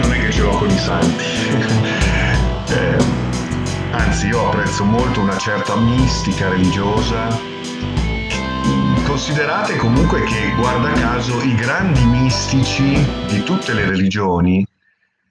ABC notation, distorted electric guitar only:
X:1
M:6/8
L:1/8
Q:3/8=60
K:Ephr
V:1 name="Distorted electric guitar" clef=bass
[E,,B,,E,] [E,,B,,E,] [E,,B,,E,] [E,,B,,E,] [E,,B,,E,] [E,,B,,E,] | [E,,B,,E,] [E,,B,,E,] [E,,B,,E,] [E,,B,,E,] [E,,B,,E,] [E,,B,,E,] | E, B G B, G B, | E, B G B, G B, |
A, A E C E C | A, A E C E C | E, B G B, G B, |]